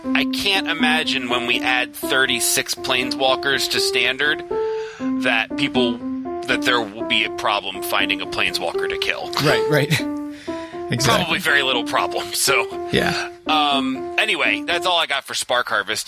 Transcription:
X:1
M:5/4
L:1/8
Q:1/4=121
K:Ddor
V:1 name="Grand piano"
C2 D B, C F D2 E F- | F F D F F G2 F A2 | C2 D B, C F D2 E F- | F F D F F G2 F A2 |
D2 E F E2 F D F2 | G F F2 D C F2 D F |]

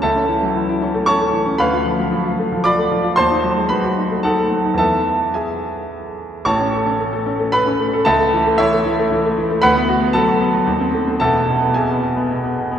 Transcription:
X:1
M:3/4
L:1/16
Q:1/4=113
K:A
V:1 name="Grand piano"
[Aea]8 [cac']4 | [B=fb]8 [dbd']4 | [^Ba^b]4 [=B=b]4 [Afa]4 | [Aea]4 [Geg]4 z4 |
[cac']8 [Bb]4 | [Aea]4 [Ece]6 z2 | [Bfb]4 [Aa]8 | [Aea]4 [Geg]6 z2 |]
V:2 name="Grand piano"
C,, C E, F, E, E C A, C A, E, C | D,, =F =F, ^F, =F, F A, F, F A, F, F | ^D,, ^D F, G, F, F D A, D A, F, D | [E,,E,B,]12 |
[A,,,A,,] C A C A, A C A, A C A, A | C,, A, E, A, E, A, E, A, E, A, E, A, | D,, B, F B, F, F B, F, _E,, =C A, C | [E,,,E,,] B, B,, B, B,, B, B,, B, B,, B, B,, B, |]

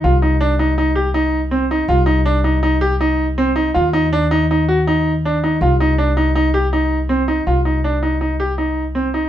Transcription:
X:1
M:5/4
L:1/8
Q:1/4=161
K:Cm
V:1 name="Grand piano"
F E D E E G E2 C E | F E D E E G E2 C E | F E D E E _G E2 D E | F E D E E G E2 C E |
F E D E E G E2 C E |]
V:2 name="Upright bass" clef=bass
C,,8- C,,2 | C,,8- C,,2 | E,,8- E,,2 | C,,8- C,,2 |
C,,8- C,,2 |]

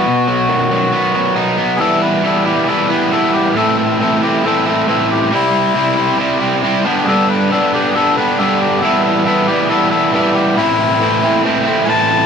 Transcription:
X:1
M:4/4
L:1/8
Q:1/4=137
K:Em
V:1 name="Melodica"
F6 z2 | [^GA] B A =G [^GA] B A =G | [^GA] A A =G [^GA] A A =G | E4 z4 |
[^GA] B A =G [^GA] B A =G | [^GA] A A =G [^GA] A A =G | E4 z2 [^ga]2 |]
V:2 name="Overdriven electric guitar"
B,, F, ^D, F, B, F, ^D B, | [E,G,B,E]2 [E,G,B,E] [G,B,E] [E,G,B,E] [G,B,E] [E,G,B,E]2 | [A,,E,A,CE]2 [E,A,CE] [A,CE] [E,A,CE] [A,CE] [A,,E,A,CE]2 | [C,G,CE]2 [C,G,CE] [G,CE] [C,G,CE] [G,CE] [C,G,CE] [G,,D,G,B,D] |
[G,,D,G,B,D]2 [D,G,B,D] [G,B,D] [D,G,B,D] [G,B,D] [G,,D,G,B,D]2 | [E,G,B,E]2 [E,G,B,E] [G,B,E] [E,G,B,E] [G,B,E] [E,G,B,E]2 | [A,,E,A,CE]2 [E,A,CE] [A,CE] [E,A,CE] [A,CE] [A,,E,A,CE]2 |]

